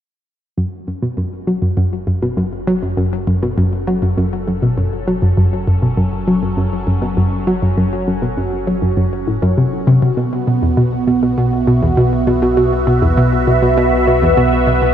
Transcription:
0.57 F#1 F#2 F#3
0.76 C#4
0.87 F#2
0.92 F#4
1.03 B2
1.17 F#2
1.47 F#3
1.62 F#2
1.77 F#2
2.07 F#2
2.22 B2
2.37 F#2
2.58 A4
2.67 F#3
2.82 F#2
2.97 F#2
3.27 F#2
3.43 B2
3.58 F#2
3.87 F#3
4.02 F#2
4.17 F#2
4.48 F#2
4.62 B2
4.78 F#2
5.07 F#3
5.22 F#2
5.37 F#2
5.67 F#2
5.82 B2
5.97 F#2
6.27 F#3
6.43 F#2
6.57 F#2
6.87 F#2
7.02 B2
7.17 F#2
7.47 F#3
7.62 F#2
7.77 F#2
8.07 F#2
8.22 B2
8.37 F#2
8.67 F#3
8.82 F#2
8.97 F#2
9.28 A2
9.42 F#2
9.57 C3
9.87 C3
10.02 C3
10.17 B1 B2 B3
10.47 B2
10.62 E2
10.77 B2
11.07 B2
11.23 B2 B4
11.38 B2
11.46 E5
11.67 B2
11.82 E2
11.97 B2
12.27 B2
12.42 B2
12.57 B2
12.87 B2
13.02 E2
13.17 B2
13.47 B2
13.62 B2
13.77 B2
14.07 B2
14.22 E2
14.37 B2
14.67 B2
14.82 B2

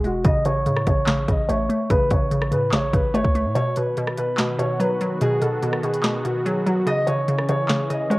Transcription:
Already playing: E1 B2
0.04 G#3 F#4, closed hi-hat
0.24 A1 C#3 D#5, kick, closed hi-hat
0.45 C#3 C#5, closed hi-hat
0.66 A2 C#3, closed hi-hat
0.76 cross-stick
0.86 A1 C#3 C#5, kick, closed hi-hat
1.07 C#3, snare, clap, closed hi-hat
1.28 A1 C#3 D#5, kick, closed hi-hat
1.48 A1 A3 C#5, closed hi-hat
1.69 A3, closed hi-hat
1.90 A1 C#3 B4, kick, closed hi-hat
2.11 A1 C#3 C#5, kick, closed hi-hat
2.31 C#3, closed hi-hat
2.42 cross-stick
2.52 A2 C#3 B4, closed hi-hat
2.72 A1 C#3 C#5, snare, clap, closed hi-hat
2.93 A1 C#3 B4, kick, closed hi-hat
3.14 G#1 A3 C#5, closed hi-hat
3.25 C#2, kick
3.35 A3, closed hi-hat
3.45 A2
3.55 B2 D#3 B3 F#4 C#5, closed hi-hat
3.76 B2 B4, closed hi-hat
3.97 B2, closed hi-hat
4.07 cross-stick
4.17 B2 B4, closed hi-hat
4.38 B2, snare, clap, closed hi-hat
4.59 B2 C#5, closed hi-hat
4.80 F#3 B4, closed hi-hat
5.01 F#3, closed hi-hat
5.21 B2 G#4, closed hi-hat
5.42 B2 A4, closed hi-hat
5.62 B2, closed hi-hat
5.73 cross-stick
5.83 B2 G#4, closed hi-hat
5.94 closed hi-hat
6.03 B2, snare, clap, closed hi-hat
6.24 B2 F#4, closed hi-hat
6.45 F#3 G#4, closed hi-hat
6.66 F#3 F#4, closed hi-hat
6.86 C#3 E3 C#4 G#4 D#5, closed hi-hat
7.07 C#3 C#5, closed hi-hat
7.28 C#3, closed hi-hat
7.38 cross-stick
7.49 C#3 C#5, closed hi-hat
7.69 C#3, snare, clap, closed hi-hat
7.90 C#3 D#5, closed hi-hat
8.10 G#3 C#5, closed hi-hat

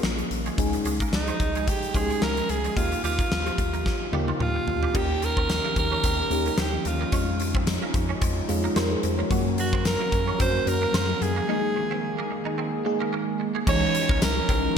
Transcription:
Already playing: A#3 C#4 F4 G#4 A#4
0.03 A#1 A#3, snare
0.18 muted clean electric guitar stroke, closed hi-hat
0.31 A#1, closed hi-hat
0.46 G#3, closed hi-hat
0.58 C#2 G#3 C#4 D#4 G#4, kick, closed hi-hat
0.73 muted clean electric guitar stroke, closed hi-hat
0.85 C#2 G#3, closed hi-hat
1.00 A#3, kick, closed hi-hat
1.12 C#2 D#4, snare
1.27 C4, closed hi-hat
1.40 C#2, muted clean electric guitar stroke, kick, closed hi-hat
1.55 G#3, closed hi-hat
1.67 G4, muted clean electric guitar stroke, kick, closed hi-hat
1.82 closed hi-hat
1.94 C#2 F3 G#3 C#4 D#4 G4 G#4, kick, closed hi-hat
2.02 G#4
2.10 G#3, closed hi-hat
2.22 C#2 A#3 A#4, snare
2.37 muted clean electric guitar stroke, closed hi-hat
2.49 C#2 G#4, closed hi-hat
2.64 G#3, closed hi-hat
2.76 D#2 A#3 D#4 F4 G4, kick, closed hi-hat
2.92 muted clean electric guitar stroke, closed hi-hat
3.04 D#2 G3 F4, closed hi-hat
3.19 A#3, kick, closed hi-hat
3.31 D#2, snare
3.46 C4, closed hi-hat
3.58 D#2, muted clean electric guitar stroke, kick, closed hi-hat
3.74 A#3, closed hi-hat
3.86 muted clean electric guitar stroke, kick, snare
4.12 D#2 G3 A#3 D#4 F4 G4, high tom
4.28 F3, high tom
4.40 D#2 F3 F4, mid tom
4.55 muted clean electric guitar stroke
4.67 D#2, floor tom
4.83 G3, floor tom
4.94 D#2 D#3 A#3 C#4 D#4 G4, kick, crash
5.22 A#4, muted clean electric guitar stroke, closed hi-hat
5.37 C4, kick
5.49 snare, closed hi-hat
5.64 A#3
5.76 D#2 A#4, muted clean electric guitar stroke, kick, closed hi-hat
5.92 C#4
6.04 D#2 C4, kick, closed hi-hat
6.30 D#2 A#3 C#4 D#4 G4, muted clean electric guitar stroke, closed hi-hat
6.46 A#3, closed hi-hat
6.58 D#2 C4 G4, snare, closed hi-hat
6.85 D#2 F4, muted clean electric guitar stroke, closed hi-hat
7.01 A#3
7.12 F2 F3 G#3 C#4 D#4 F4, kick, closed hi-hat
7.40 muted clean electric guitar stroke, closed hi-hat
7.55 C4, kick
7.67 snare, closed hi-hat
7.82 A#3
7.94 F2, muted clean electric guitar stroke, kick, closed hi-hat
8.09 C#4
8.22 F2 C4, kick, closed hi-hat
8.48 F2 G#3 C#4 D#4 F4, muted clean electric guitar stroke, closed hi-hat
8.64 A#3
8.76 F2 C4 G4 A#4, snare, closed hi-hat
8.91 G#4 C5
9.03 F2, muted clean electric guitar stroke, closed hi-hat
9.18 A#3 A#4 C#5
9.30 F#2 F#3 A#3 C#4 F#4 A#4, kick, closed hi-hat
9.58 F#4, muted clean electric guitar stroke, closed hi-hat
9.73 C4, kick
9.85 A#4, snare, closed hi-hat
10.00 A#3
10.12 F#2, muted clean electric guitar stroke, kick, closed hi-hat
10.28 C#4
10.40 F#2 C4 C5, kick, closed hi-hat
10.67 F#2 F#3 A#3 C#4 F#4 A#4, muted clean electric guitar stroke, closed hi-hat
10.82 A#3
10.94 F#2 C4, snare, closed hi-hat
11.21 F#2 G#4, muted clean electric guitar stroke, closed hi-hat
11.36 A#3
11.48 D#3 G#3 A#3 D#4 G#4
11.76 muted clean electric guitar stroke
11.91 C4
12.19 A#3
12.31 muted clean electric guitar stroke
12.45 D#4
12.58 C4
12.85 G#3 A#3 D#4 G#4, muted clean electric guitar stroke
13.01 A#3
13.13 A#3
13.40 muted clean electric guitar stroke
13.55 G#3
13.67 C#2 E3 G#3 C#4 D#4 C#5, kick, crash
13.95 muted clean electric guitar stroke, closed hi-hat
14.09 C#2 A#3, kick
14.22 C#2 A#4, snare, closed hi-hat, tambourine
14.49 C2 C4, kick, closed hi-hat

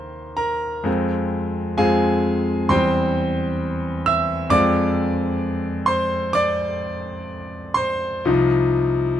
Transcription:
Already playing: D#2 A#3 D#4 G4 A#4 C5 A#5 C6
0.37 A#4 A#5
0.84 F2 G#3 C4 F4
1.77 F2 G#3 C4 F4 G#4 F5 G#5
2.69 E2 G3 C4 G4 C5 G5 C6
4.06 E5 E6
4.50 F2 G#3 C4 F4 D5 D6
5.86 C5 C6
6.33 D5 D6
7.74 C5 C6
8.25 C2 F3 D#4 F4

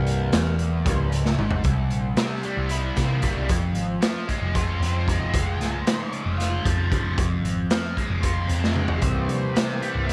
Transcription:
Already playing: C1 C2 E3 G3 A#3 A#4
0.07 closed hi-hat
0.32 E1 E2, snare, closed hi-hat
0.59 closed hi-hat
0.85 C#1 C#2 E3 G3 A#3, kick, closed hi-hat
1.12 closed hi-hat
1.25 snare
1.38 G#1 G#2, mid tom
1.51 floor tom
1.64 C2, kick, closed hi-hat
1.91 A#1, closed hi-hat
2.17 C3, snare, closed hi-hat
2.43 G3, closed hi-hat
2.57 C2
2.69 E4, closed hi-hat
2.96 C3 A#3, kick, snare, closed hi-hat
3.22 G1 G3, kick, closed hi-hat
3.36 C2
3.49 F1 F2, kick, closed hi-hat
3.75 G#1, closed hi-hat
4.02 F3, snare, closed hi-hat
4.28 G#3, kick, closed hi-hat
4.41 F1
4.55 F4, kick, closed hi-hat
4.80 F2 C4, closed hi-hat
5.08 G#3, kick, closed hi-hat
5.20 F1
5.33 F1 C#2, kick, closed hi-hat
5.59 C1, snare, closed hi-hat
5.87 G#2, snare, closed hi-hat
6.13 C#3, closed hi-hat
6.25 F1
6.38 F4, snare, closed hi-hat
6.64 F2 F3, kick, closed hi-hat
6.91 G#1 C#3, kick, closed hi-hat
7.04 F1
7.17 F1 F2, kick, closed hi-hat
7.44 G#1, closed hi-hat
7.70 F3, snare, closed hi-hat
7.97 G#3, kick, closed hi-hat
8.10 F1
8.22 F4, kick, closed hi-hat
8.48 F2 C4, closed hi-hat
8.64 snare
8.76 G#3, mid tom
8.88 F1, floor tom
9.02 C1 C2 E3 A#3 C4 G4 C5, kick, closed hi-hat
9.28 A#1, closed hi-hat
9.55 C3, snare, closed hi-hat
9.81 G3, closed hi-hat
9.95 C1
10.07 E4, closed hi-hat

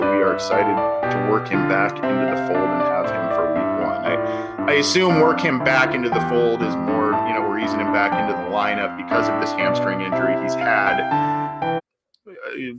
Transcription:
0.01 G2 B4 D5
0.27 E5
0.51 A2 A4 F5
0.77 D5
1.03 B2 G4
1.53 D3 F4
2.03 C3 C4 E5
2.28 F5
2.55 D4 E5
2.80 D5
3.04 A2 E4 C5
3.31 D5
3.56 G2 E5
3.81 F5
4.06 A2 F4 D5
4.58 G2 E5
5.10 F2 D4 F5
5.60 D2 E4
5.85 F4
6.12 E2 G4 G5
6.60 F2
6.88 G2
7.12 A2 E4 A5
7.38 F4
7.62 G2 E4
7.87 D4
8.12 F2 C4 G5
8.62 F5
9.11 A2 D4 E5
9.60 B2 D5
10.12 C3 E4 E5
10.61 F5
10.87 G5
11.11 D3 A5
11.61 E3 G5

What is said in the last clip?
we are excited to work him back into the fold and have him for week one. I, I assume work him back into the fold is more, you know, we're easing him back into the lineup because of this hamstring injury he's had uh,